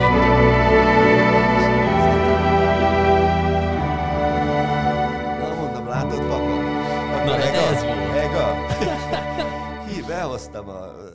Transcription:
Already playing: B1 B2 B3 D4 F#4 B4 D5 B5
0.12 F#2 F#3 A3 A4 A5
0.55 D4 F#4 B4
0.99 D4 F#4 B4
1.42 F#4 B4
1.86 E2 E3 G3 G4 E5 G5 B5
2.32 E4 G4 B4
2.78 E4 G4 B4
3.27 G4 B4
3.78 D2 D3 D4 A4 D5 F#5 B5
4.31 F#4 A4 B4
4.84 F#4 A4 B4
5.39 A4 B4
5.94 D2 D3 D4 A4 B4 D5 F#5 B5
6.02 D3 D4
6.08 F#4
6.15 A4
6.22 B4
6.30 A5

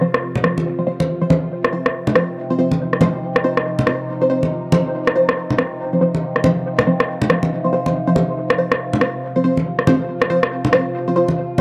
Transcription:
Already playing: C3 F3 F4
0.01 F3 C4 C5
0.14 cross-stick
0.35 low conga
0.44 F3 C4 C5, cross-stick
0.58 high conga
0.79 F3 C4 C5
0.87 F3 C4 C5
1.00 F3 C4 C5, high conga
1.21 F3 C4 C5
1.30 F3 C4 C5, high conga
1.51 D#4
1.64 cross-stick
1.73 F3 C4 C5
1.86 cross-stick
2.07 low conga
2.15 F3 C4 C5, cross-stick
2.50 F3 C4 C5
2.59 F3 C4 C5
2.72 high conga
2.93 cross-stick
3.01 F3 C4 C5, high conga, low conga
3.36 cross-stick
3.44 F3 C4 C5
3.57 cross-stick
3.79 low conga
3.87 F3 C4 C5, cross-stick
4.22 F3 C4 C5
4.30 F3 C4 C5
4.43 high conga
4.72 F3 C4 C5, high conga
5.07 cross-stick
5.15 F3 C4 C5
5.29 cross-stick
5.50 low conga
5.58 F3 C4 C5, cross-stick
5.93 F3 C4 C5
6.01 F3 C4 C5
6.15 high conga
6.36 cross-stick
6.44 F3 C4 C5, high conga, low conga
6.79 cross-stick, low conga
6.87 F3 C4 C5
7.00 cross-stick
7.22 low conga
7.30 F3 C4 C5, cross-stick
7.43 high conga
7.64 F3 C4 C5
7.73 F3 C4 C5
7.86 F3 C4 C5, high conga
8.07 F3 C4 C5
8.15 F3 C4 C5, high conga
8.37 F4
8.50 cross-stick
8.58 F3 C4 C5
8.72 cross-stick
8.93 low conga
9.01 F3 C4 C5, cross-stick
9.36 F3 C4 C5
9.44 F3 C4 C5
9.57 high conga
9.79 cross-stick
9.87 F3 C4 C5, high conga, low conga
10.22 cross-stick
10.30 F3 C4 C5
10.43 cross-stick
10.65 low conga
10.73 F3 C4 C5, cross-stick
11.08 F3 C4 C5
11.16 F3 C4 C5
11.28 high conga

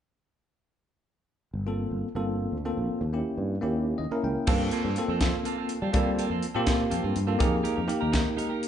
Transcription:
1.54 G1
1.67 A#3 C4 F4 A4
1.91 G1
2.15 G1 A#3 C4 F4 A4
2.52 D2
2.65 A#3 C4 F4 A4
2.77 A#1
2.90 muted fretless electric bass stroke
3.01 D#2
3.13 A#3 C#4 E4 G4
3.38 G2
3.61 D#2 A#3 C#4 E4 G4
3.98 D#2 D#5
4.11 A#3 C#4 E4 A#4, muted fretless electric bass stroke
4.23 C#2 G5
4.37 muted fretless electric bass stroke
4.47 G2 A#3 C4 F4 A4, kick, crash
4.71 A#3 C4 F4 A4, closed hi-hat
4.84 G2 C4 F4 A4
4.96 A#3 C4 F4 A4, closed hi-hat
5.08 F2 C4 F4 A4
5.21 A#3 C4 F4 A4, kick, snare, closed hi-hat
5.45 A#3 C4 F4 A4, closed hi-hat
5.57 C4 F4 A4
5.69 closed hi-hat
5.82 G3 C4 F4 A4
5.93 G3 A#3 C4 F4 A4, kick, closed hi-hat
6.19 A#3 C4 F4 A4, closed hi-hat
6.30 F2 C4 F4 A4
6.43 closed hi-hat
6.55 A#2 A#3 C4 F4 G4 A4
6.66 A#3 C4 F4 A4, kick, snare, closed hi-hat
6.90 F2 A#3 C4 F4 A4, closed hi-hat
7.03 G2 C4 F4 A4
7.16 G2, closed hi-hat
7.27 A#3 C4 F4 A4
7.39 F2 G#3 A#3 D#4 G4 G#4 A#4, kick, closed hi-hat
7.63 G#3 D#4 G4 A#4, closed hi-hat
7.76 F2 D#4 G4 A#4
7.88 A#3 D#4 G4 A#4, closed hi-hat
8.01 D#2 D#4 G4 A#4
8.12 G#3 D#4 G4 A#4, kick, snare, closed hi-hat
8.36 G#3 D#4 G4 A#4, closed hi-hat
8.49 D#4 G4 A#4
8.63 closed hi-hat

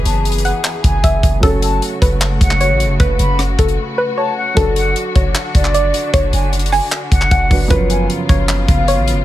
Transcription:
Already playing: F#2 E3 B3 G#4 B4
0.05 F#1 A5, closed hi-hat
0.25 closed hi-hat
0.32 closed hi-hat
0.38 closed hi-hat
0.45 F#5, closed hi-hat
0.64 clap, closed hi-hat
0.84 F#1 G#5, kick, closed hi-hat
1.04 F#1 E5, kick, closed hi-hat
1.23 F#1, kick, closed hi-hat
1.40 F#1 C#3 F#3 A3 C#4 F#4 A4, kick, closed hi-hat
1.45 A4
1.62 A5, closed hi-hat
1.82 closed hi-hat
2.02 F#1 B4, kick, closed hi-hat
2.21 clap, closed hi-hat
2.41 F#1 F#5, kick, closed hi-hat
2.51 clap
2.61 C#5, closed hi-hat
2.70 A1
2.80 closed hi-hat
2.85 F#1
3.00 F#1 B4, kick, closed hi-hat
3.19 F#1 B5, closed hi-hat
3.39 cross-stick, closed hi-hat
3.59 F#1 A4, kick, closed hi-hat
3.68 closed hi-hat
3.98 B4
4.17 C#5 A5
4.37 F#5
4.54 F#1 D3 F#3 D4 A4, kick, closed hi-hat
4.59 A4
4.76 F#5, closed hi-hat
4.96 closed hi-hat
5.15 F#1 C#5, kick, closed hi-hat
5.35 clap, closed hi-hat
5.55 F#1 D5, kick, closed hi-hat
5.65 clap
5.74 D5, closed hi-hat
5.94 closed hi-hat
6.14 F#1 C#5, kick, closed hi-hat
6.33 F#1 G#5, closed hi-hat
6.53 closed hi-hat
6.59 closed hi-hat
6.66 closed hi-hat
6.72 G#5, cross-stick, open hi-hat
6.92 clap, closed hi-hat
7.12 F#1 F#5, kick, closed hi-hat
7.22 clap
7.31 F#1 F#5, kick, closed hi-hat
7.50 F#1 F#3 D4 B4, kick, open hi-hat
7.68 F#1 F#2 C#3 F3 B3 C#4 F4 B4, kick, closed hi-hat
7.73 B4
7.90 G#5, closed hi-hat
8.10 closed hi-hat
8.29 F#1 C#5, kick, closed hi-hat
8.49 clap, closed hi-hat
8.68 F#1 F5, kick, closed hi-hat
8.88 C#5, closed hi-hat
8.98 A1
9.08 closed hi-hat
9.13 F#1

